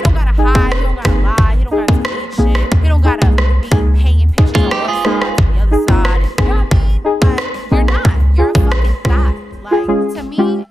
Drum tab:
SD |----r-r-----r--r|----r-------r-rr|----r-r-----r--r|----r-r---------|
BD |o--o--o-o--o----|o--o--o---oo----|o--o--o-o--o----|o--o--o---------|